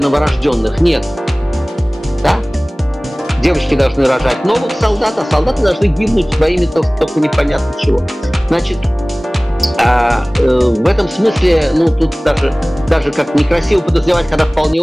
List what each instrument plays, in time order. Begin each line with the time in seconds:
Already playing: tine electric piano G#3 D#4 F4 A#4, analog synth pad G#3 G4 C5 D#5
0.02 synth arpeggio sound C4, clap, closed hi-hat, open hi-hat
0.16 fm bass C2, synth arpeggio sound D4, synth pluck C5, closed hi-hat
0.26 fm bass D#1, tine electric piano F3 G3 A#3 G4, kick, snare, clap, closed hi-hat
0.41 snare, closed hi-hat
0.52 fm bass G1, synth arpeggio sound C4, analog synth pad F4 A#4 D5, closed hi-hat, open hi-hat
0.67 snare, closed hi-hat
0.77 tine electric piano F3 G3 A#3 D4, synth arpeggio sound C4, kick, closed hi-hat
0.92 synth arpeggio sound D4, closed hi-hat
1.03 closed hi-hat, open hi-hat
1.17 tine electric piano F3 G3 A#3 D4, snare, closed hi-hat
1.28 synth arpeggio sound C4, kick, snare, clap, closed hi-hat
1.42 fm bass G1
1.53 fm bass D2, synth arpeggio sound C4, snare, closed hi-hat, open hi-hat
1.68 synth arpeggio sound D4, snare, closed hi-hat
1.78 kick, snare, closed hi-hat
1.93 snare, closed hi-hat
2.03 fm bass G1, synth arpeggio sound C4, snare, closed hi-hat, open hi-hat, low conga
2.18 snare, closed hi-hat
2.29 synth arpeggio sound C4, synth pluck A#4, kick, snare, clap, closed hi-hat
2.43 synth arpeggio sound D4, closed hi-hat
2.53 fm bass D2, synth pluck D5, closed hi-hat, open hi-hat
2.69 closed hi-hat
2.79 tine electric piano D#3 A#3 C4 D4, synth arpeggio sound C4, analog synth pad D4 G4 A#4, kick, closed hi-hat
2.94 closed hi-hat
3.04 synth arpeggio sound C4, snare, closed hi-hat, open hi-hat, low conga
3.12 snare, closed hi-hat
3.18 tine electric piano D#3 A#3 C4 F4, synth arpeggio sound D4, snare, closed hi-hat
3.24 snare, closed hi-hat
3.29 kick, snare, clap, closed hi-hat
3.44 fm bass C2, closed hi-hat
3.55 fm bass G1, synth arpeggio sound C4, synth pluck C5, closed hi-hat, open hi-hat
3.69 synth pluck C5, snare, closed hi-hat, low conga
3.79 synth arpeggio sound C4, synth pluck A#4, kick, snare, closed hi-hat
3.94 fm bass A#1, synth arpeggio sound D4, closed hi-hat
4.05 clap, closed hi-hat, open hi-hat
4.19 fm bass G1, tine electric piano D#3 A#3 C4 D4, synth arpeggio sound C5, snare, closed hi-hat, high conga
4.30 tine electric piano D#3 A#3 C4 F4, synth arpeggio sound C4, clap, closed hi-hat
4.45 synth arpeggio sound C5, closed hi-hat
4.55 synth arpeggio sound C4, synth pluck C5, snare, clap, closed hi-hat, open hi-hat, high conga
4.70 synth arpeggio sound C5, clap, closed hi-hat
4.81 tine electric piano D#3 G3 A#3 D4, synth arpeggio sound C4, analog synth pad F4, kick, closed hi-hat, crash
4.95 closed hi-hat
5.05 synth arpeggio sound C4, closed hi-hat, open hi-hat
5.20 tine electric piano D#3 G3 A#3 D4, synth arpeggio sound D4, snare, closed hi-hat
5.31 kick, snare, clap, closed hi-hat
5.46 fm bass D#1
5.56 fm bass A#1, synth arpeggio sound C4, closed hi-hat, open hi-hat
5.71 snare, closed hi-hat
5.81 synth arpeggio sound C4, kick, closed hi-hat
5.96 synth arpeggio sound D4, closed hi-hat
6.07 fm bass D#1, closed hi-hat, open hi-hat, low conga
6.21 snare, closed hi-hat
6.32 synth arpeggio sound C4, synth pluck A#4, kick, snare, clap, closed hi-hat
6.47 closed hi-hat
6.57 fm bass A#1, synth arpeggio sound C4, synth pluck D#5, closed hi-hat, open hi-hat
6.72 synth arpeggio sound D4, closed hi-hat
6.82 tine electric piano G#3 D#4 F4 G4, analog synth pad G#3 C5 D#5, synth pluck D#5, kick, closed hi-hat
6.97 synth pluck D#5, closed hi-hat
7.08 synth arpeggio sound C4, closed hi-hat, open hi-hat
7.22 tine electric piano G#3 D#4 F4 A#4, closed hi-hat
7.33 synth arpeggio sound C4, kick, snare, clap, closed hi-hat
7.48 fm bass F1, synth arpeggio sound D4, closed hi-hat
7.58 fm bass C2, closed hi-hat, open hi-hat
7.73 snare, closed hi-hat
7.83 synth arpeggio sound C4, kick, closed hi-hat
7.98 fm bass F2, closed hi-hat
8.09 synth arpeggio sound C4, clap, closed hi-hat, open hi-hat
8.23 fm bass C2, synth arpeggio sound D4, synth pluck C5, closed hi-hat
8.33 fm bass D#1, tine electric piano F3 G3 A#3 G4, kick, snare, clap, closed hi-hat
8.48 snare, closed hi-hat
8.59 fm bass G1, synth arpeggio sound C4, analog synth pad F4 A#4 D5, closed hi-hat, open hi-hat
8.74 snare, closed hi-hat
8.84 tine electric piano F3 G3 A#3 D4, synth arpeggio sound C4, kick, closed hi-hat
8.99 synth arpeggio sound D4, closed hi-hat
9.09 closed hi-hat, open hi-hat
9.23 tine electric piano F3 G3 A#3 D4, snare, closed hi-hat
9.35 synth arpeggio sound C4, kick, snare, clap, closed hi-hat
9.49 fm bass G1
9.60 fm bass D2, synth arpeggio sound C4, closed hi-hat, open hi-hat
9.74 synth arpeggio sound D4, snare, closed hi-hat
9.85 kick, closed hi-hat
10.00 closed hi-hat
10.10 fm bass G1, synth arpeggio sound C4, closed hi-hat, open hi-hat, low conga
10.25 snare, closed hi-hat
10.35 synth arpeggio sound C4, synth pluck A#4, kick, snare, clap, closed hi-hat
10.50 synth arpeggio sound D4, closed hi-hat
10.61 fm bass D2, synth pluck D5, closed hi-hat, open hi-hat
10.75 closed hi-hat
10.86 tine electric piano D#3 A#3 C4 D4, synth arpeggio sound C4, analog synth pad D4 G4 D5, kick, closed hi-hat
11.00 closed hi-hat
11.11 synth arpeggio sound C4, closed hi-hat, open hi-hat
11.25 tine electric piano D#3 A#3 C4 F4, synth arpeggio sound D4, closed hi-hat
11.36 kick, snare, clap, closed hi-hat
11.51 fm bass C2, closed hi-hat
11.61 fm bass G1, synth arpeggio sound C4, synth pluck C5, closed hi-hat, open hi-hat
11.76 synth pluck C5, snare, closed hi-hat
11.87 synth arpeggio sound C4, synth pluck A#4, kick, closed hi-hat
12.01 fm bass G1, synth arpeggio sound D4, closed hi-hat
12.12 clap, closed hi-hat, open hi-hat
12.26 fm bass G1, tine electric piano D#3 A#3 C4 D4, closed hi-hat
12.37 tine electric piano D#3 A#3 C4 F4, synth arpeggio sound C4, kick, snare, clap, closed hi-hat
12.52 fm bass G1, snare, closed hi-hat
12.62 fm bass G1, synth arpeggio sound C4, synth pluck C5, closed hi-hat, open hi-hat, high conga
12.77 fm bass G1, synth arpeggio sound D4, snare, closed hi-hat
12.87 tine electric piano D#3 G3 A#3 D4, synth arpeggio sound C4, analog synth pad F4 A#4, kick, closed hi-hat
13.02 closed hi-hat
13.13 synth arpeggio sound C4, closed hi-hat, open hi-hat
13.27 tine electric piano D#3 G3 A#3 D4, synth arpeggio sound D4, snare, closed hi-hat
13.37 kick, snare, clap, closed hi-hat
13.53 fm bass D#1
13.63 fm bass A#1, synth arpeggio sound C4, closed hi-hat, open hi-hat
13.77 snare, closed hi-hat
13.88 synth arpeggio sound C4, kick, closed hi-hat
14.03 synth arpeggio sound D4, closed hi-hat
14.13 fm bass D#1, closed hi-hat, open hi-hat, low conga
14.28 snare, closed hi-hat
14.39 synth arpeggio sound C4, synth pluck A#4, kick, snare, clap, closed hi-hat
14.53 closed hi-hat
14.64 fm bass A#1, synth arpeggio sound C4, synth pluck D#5, closed hi-hat, open hi-hat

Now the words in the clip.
новорожденных нет. Да? Девочки должны рожать новых солдат, а солдаты должны гибнуть во имя того, только непонятно чего. Значит, а, э, в этом смысле, ну, тут даже, даже как некрасиво подозревать, когда вполне